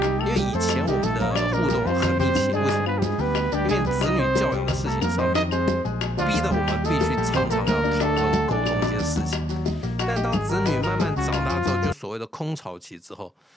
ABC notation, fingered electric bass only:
X:1
M:4/4
L:1/8
Q:1/4=181
K:Bb
V:1 name="Fingered electric bass" clef=bass
C,,3 F,,2 C,, B,,,2- | B,,,3 F,,3 G,,2- | G,,3 D,,2 D,, C,,2- | C,,3 C,,3 F,,2- |
F,,3 B,,,2 D,, E,,2- | E,,3 B,,,3 D,,2- | D,,3 B,,,3 E,,2- | [K:Ebm] E,,3 B,,,3 A,,,2- |
A,,,3 D,,2 F,, G,,2 |]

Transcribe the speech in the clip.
因为以前我们的互动很密切，为什么？因为子女教养的事情上面，逼得我们必须常常要讨论沟通一些事情。但当子女慢慢长大之后，就所谓的空巢期之后，